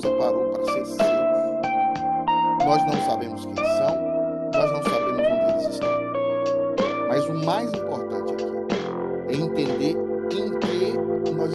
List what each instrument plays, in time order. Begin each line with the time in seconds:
0.03 upright bass C2, tonewheel organ A#3 D4 E4 C5, clean electric guitar C5, kick, closed hi-hat
0.67 clean electric guitar D5, closed hi-hat
0.99 upright bass D2, clean electric guitar E5, snare, closed hi-hat
1.64 clean electric guitar G5, kick, closed hi-hat
1.95 upright bass E2, kick, closed hi-hat
2.28 clean electric guitar A#5
2.60 clean electric guitar G5, closed hi-hat
2.92 upright bass G2, snare, closed hi-hat
3.56 clean electric guitar E5, closed hi-hat
3.88 upright bass E2, tonewheel organ C4 D4 E4 A#4, kick, closed hi-hat
4.53 clean electric guitar D5, closed hi-hat
4.85 upright bass C2, clean electric guitar D5, snare, closed hi-hat
5.19 clean electric guitar E5
5.49 kick, closed hi-hat
5.69 clean electric guitar D5
5.81 upright bass A#1, clean electric guitar D5, kick, snare, closed hi-hat
6.15 clean electric guitar C#5
6.46 closed hi-hat
6.77 upright bass A1, clean electric guitar D5, snare, closed hi-hat
7.42 closed hi-hat
7.73 upright bass G1, tonewheel organ A3 F4 G4 B4, kick, closed hi-hat
8.39 closed hi-hat
8.69 upright bass F1, snare, closed hi-hat
9.34 kick, closed hi-hat
9.66 upright bass G1, kick, snare, closed hi-hat
10.30 closed hi-hat
10.62 upright bass A1, snare, closed hi-hat
11.26 closed hi-hat